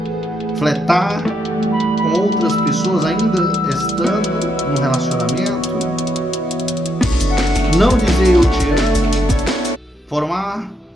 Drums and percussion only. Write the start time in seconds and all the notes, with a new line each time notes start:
0.05 closed hi-hat
0.23 closed hi-hat
0.40 closed hi-hat
0.49 closed hi-hat
0.58 closed hi-hat
0.75 closed hi-hat
0.93 closed hi-hat
1.01 closed hi-hat
1.10 closed hi-hat
1.19 closed hi-hat
1.28 closed hi-hat
1.45 closed hi-hat
1.63 closed hi-hat
1.80 closed hi-hat
1.98 closed hi-hat
2.15 closed hi-hat
2.32 closed hi-hat
2.41 closed hi-hat
2.50 closed hi-hat
2.58 closed hi-hat
2.67 closed hi-hat
2.84 closed hi-hat
3.02 closed hi-hat
3.19 closed hi-hat
3.37 closed hi-hat
3.54 closed hi-hat
3.72 closed hi-hat
3.80 closed hi-hat
3.89 closed hi-hat
3.98 closed hi-hat
4.07 closed hi-hat
4.24 closed hi-hat
4.42 closed hi-hat
4.59 closed hi-hat
4.76 closed hi-hat
4.94 closed hi-hat
5.11 closed hi-hat
5.20 closed hi-hat
5.29 closed hi-hat
5.37 closed hi-hat
5.46 closed hi-hat
5.64 closed hi-hat
5.81 closed hi-hat
5.98 closed hi-hat
6.07 closed hi-hat
6.16 closed hi-hat
6.33 closed hi-hat
6.51 closed hi-hat
6.60 closed hi-hat
6.68 closed hi-hat
6.77 closed hi-hat
6.86 closed hi-hat
7.02 kick, closed hi-hat, crash
7.12 snare
7.20 closed hi-hat, shaker
7.38 snare, closed hi-hat, open hi-hat
7.47 snare, closed hi-hat
7.55 snare, closed hi-hat, open hi-hat, shaker
7.64 snare
7.73 closed hi-hat
7.82 closed hi-hat
7.90 kick, closed hi-hat, shaker
7.99 closed hi-hat, shaker
8.08 snare, closed hi-hat
8.25 closed hi-hat, open hi-hat, shaker
8.34 snare
8.42 kick, closed hi-hat
8.51 snare
8.60 kick, closed hi-hat, shaker
8.77 snare, closed hi-hat
8.86 closed hi-hat
8.95 closed hi-hat, open hi-hat, shaker
9.04 snare
9.13 closed hi-hat
9.29 kick, closed hi-hat, shaker
9.39 closed hi-hat, shaker
9.47 snare, closed hi-hat
9.57 closed hi-hat
9.65 closed hi-hat, open hi-hat, shaker